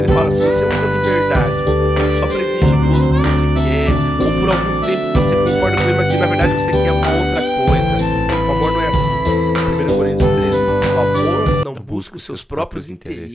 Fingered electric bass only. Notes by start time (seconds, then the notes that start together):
Already playing: G1
0.56 G1
0.71 G1
1.67 D2
2.62 D2
3.09 D2
3.24 D2
4.19 A1
5.15 G1
5.62 G1
5.78 G1
6.72 D2
7.67 A1
8.15 A1
8.30 A1
9.25 E2
9.88 G1
10.67 G1
10.83 G1